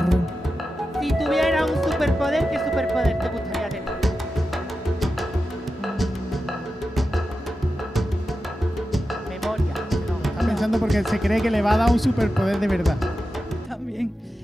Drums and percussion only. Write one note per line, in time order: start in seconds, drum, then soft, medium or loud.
0.11 bombo low medium
0.11 cowbell medium
0.11 djembe slap soft
0.11 djembe tone medium
0.11 djembe bass medium
0.11 low conga medium
0.28 djembe slap soft
0.45 bombo rim soft
0.45 cowbell soft
0.45 djembe tone medium
0.45 high conga medium
0.60 bombo rim medium
0.77 bombo rim soft
0.77 cowbell soft
0.77 djembe slap soft
0.77 high conga soft
0.94 cowbell soft
0.94 djembe slap soft
0.94 djembe tone soft
1.10 bombo low medium
1.10 high conga medium
1.10 low conga medium
1.10 djembe bass medium
1.26 bombo rim medium
1.26 cowbell soft
1.26 djembe slap soft
1.42 bombo rim soft
1.42 djembe slap medium
1.42 djembe tone medium
1.52 djembe tone medium
1.59 cowbell soft
1.59 djembe slap soft
1.59 djembe tone medium
1.68 djembe slap medium
1.75 djembe slap soft
1.75 high conga medium
1.75 djembe tone medium
1.83 djembe slap medium
1.91 bombo rim medium
1.91 cowbell soft
1.91 djembe slap medium
1.91 djembe tone medium
2.00 djembe tone medium
2.06 bombo low medium
2.06 cowbell medium
2.06 djembe tone medium
2.06 high conga soft
2.06 low conga medium
2.06 djembe bass medium
2.24 djembe slap soft
2.24 high conga soft
2.39 bombo rim soft
2.39 cowbell soft
2.39 djembe tone loud
2.39 djembe tone medium
2.39 high conga medium
2.56 bombo rim medium
2.73 cowbell soft
2.73 djembe tone medium
2.88 bombo rim soft
2.88 cowbell soft
2.88 djembe slap medium
2.88 high conga soft
2.88 djembe tone soft
3.04 bombo low medium
3.04 high conga medium
3.04 djembe tone medium
3.04 low conga medium
3.04 djembe bass medium
3.20 bombo rim medium
3.20 cowbell soft
3.20 djembe tone medium
3.37 djembe tone medium
3.54 cowbell soft
3.54 djembe slap soft
3.54 djembe slap loud
3.71 high conga medium
3.87 bombo rim medium
3.87 cowbell soft
3.87 djembe tone medium
4.03 bombo low medium
4.03 cowbell medium
4.03 djembe slap soft
4.03 djembe slap medium
4.03 low conga medium
4.03 djembe bass medium
4.03 shekere medium
4.19 djembe slap medium
4.36 bombo rim soft
4.36 cowbell soft
4.36 djembe tone medium
4.36 high conga medium
4.36 djembe bass medium
4.36 shekere soft
4.53 bombo rim medium
4.53 djembe slap loud
4.69 bombo rim soft
4.69 cowbell soft
4.69 djembe slap soft
4.69 djembe slap medium
4.69 high conga soft
4.85 cowbell medium
4.85 djembe slap medium
4.85 djembe tone medium
4.85 djembe bass medium
5.01 bombo low medium
5.01 djembe slap medium
5.01 high conga medium
5.01 djembe bass medium
5.01 low conga medium
5.01 shekere medium
5.18 bombo rim medium
5.18 cowbell soft
5.18 djembe slap soft
5.18 djembe slap medium
5.18 shekere soft
5.34 bombo rim soft
5.34 djembe tone medium
5.34 djembe bass medium
5.50 cowbell soft
5.50 djembe slap medium
5.66 djembe slap soft
5.66 high conga medium
5.84 bombo rim medium
5.84 cowbell soft
5.99 bombo low medium
5.99 cowbell medium
5.99 djembe slap soft
5.99 djembe bass medium
5.99 low conga medium
5.99 shekere medium
6.15 djembe slap medium
6.32 bombo rim soft
6.32 cowbell soft
6.32 djembe tone medium
6.32 high conga medium
6.32 shekere soft
6.49 bombo rim medium
6.65 bombo rim soft
6.65 cowbell soft
6.65 djembe slap soft
6.65 high conga soft
6.82 cowbell medium
6.82 djembe slap medium
6.82 djembe tone medium
6.96 bombo low medium
6.96 djembe slap medium
6.96 high conga medium
6.96 low conga medium
6.96 djembe bass medium
6.96 shekere soft
7.13 bombo rim medium
7.13 cowbell medium
7.13 djembe slap soft
7.13 djembe bass medium
7.13 shekere soft
7.30 bombo rim soft
7.30 djembe tone medium
7.46 cowbell soft
7.46 djembe slap medium
7.62 djembe slap soft
7.62 high conga medium
7.62 djembe bass medium
7.79 bombo rim medium
7.79 cowbell medium
7.79 djembe tone medium
7.96 bombo low medium
7.96 cowbell medium
7.96 djembe slap soft
7.96 djembe slap medium
7.96 low conga medium
7.96 djembe bass medium
7.96 shekere medium
8.12 djembe slap medium
8.12 djembe bass medium
8.28 bombo rim soft
8.28 cowbell medium
8.28 djembe tone medium
8.28 high conga medium
8.28 shekere soft
8.45 bombo rim medium
8.45 djembe slap medium
8.61 bombo rim soft
8.61 cowbell medium
8.61 djembe slap soft
8.61 high conga soft
8.61 djembe bass medium
8.77 cowbell medium
8.77 djembe slap medium
8.77 djembe tone medium
8.93 bombo low medium
8.93 high conga medium
8.93 djembe bass medium
8.93 low conga medium
8.93 shekere medium
9.10 bombo rim medium
9.10 cowbell medium
9.10 djembe slap soft
9.10 shekere soft
9.26 bombo rim soft
9.26 djembe tone medium
9.42 cowbell medium
9.42 djembe slap medium
9.42 djembe slap loud
9.58 djembe slap soft
9.58 high conga medium
9.58 djembe bass medium
9.75 bombo rim medium
9.75 cowbell medium
9.75 djembe slap medium
9.91 bombo low medium
9.91 cowbell medium
9.91 djembe slap soft
9.91 djembe tone medium
9.91 djembe bass medium
9.91 low conga medium
9.91 shekere medium
10.08 djembe slap medium
10.08 djembe bass medium
10.24 cowbell soft
10.24 djembe slap medium
10.24 djembe tone medium
10.24 high conga medium
10.40 bombo rim medium
10.40 high conga soft
10.40 djembe bass medium
10.40 shekere soft
10.57 cowbell soft
10.57 djembe slap medium
10.57 shekere soft
10.73 cowbell medium
10.73 djembe slap medium
10.73 djembe tone medium
10.73 shekere soft
10.89 bombo rim soft
10.89 bombo low medium
10.89 high conga medium
10.89 djembe bass medium
10.89 low conga medium
10.89 djembe bass medium
10.89 shekere medium
11.05 bombo rim medium
11.05 cowbell medium
11.05 djembe slap soft
11.07 djembe slap loud
11.07 shekere soft
11.22 djembe slap soft
11.22 djembe tone medium
11.22 low conga soft
11.22 djembe bass medium
11.22 shekere soft
11.38 bombo rim soft
11.38 cowbell soft
11.38 djembe slap medium
11.38 low conga medium
11.39 djembe slap medium
11.54 djembe slap soft
11.54 high conga soft
11.54 djembe tone medium
11.70 bombo rim medium
11.70 cowbell soft
11.70 high conga medium
11.70 djembe tone medium
11.70 djembe bass medium
11.70 shekere soft
11.87 bombo low loud
11.87 cowbell medium
11.87 djembe slap soft
11.87 djembe bass medium
11.87 low conga medium
11.87 shekere medium
12.04 djembe slap medium
12.20 bombo rim soft
12.20 cowbell soft
12.20 djembe tone medium
12.20 high conga medium
12.20 djembe tone loud
12.20 shekere soft
12.36 bombo rim medium
12.52 bombo rim soft
12.52 cowbell soft
12.52 djembe slap soft
12.52 djembe slap medium
12.52 high conga soft
12.69 cowbell medium
12.69 djembe slap medium
12.69 djembe tone medium
12.85 bombo low medium
12.85 djembe slap medium
12.85 high conga medium
12.85 low conga medium
12.85 djembe bass medium
12.85 shekere medium
13.01 bombo rim medium
13.01 djembe slap soft
13.01 djembe tone medium
13.01 shekere soft
13.18 bombo rim soft
13.18 djembe tone medium
13.34 cowbell medium
13.34 djembe slap medium
13.50 djembe slap soft
13.50 high conga medium
13.50 djembe tone medium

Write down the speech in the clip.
Si tuviera un superpoder, ¿qué superpoder te gustaría tener? Mm, Memoria. Se- No. Lo está No. pensando porque se cree que le va a dar un superpoder de verdad. también.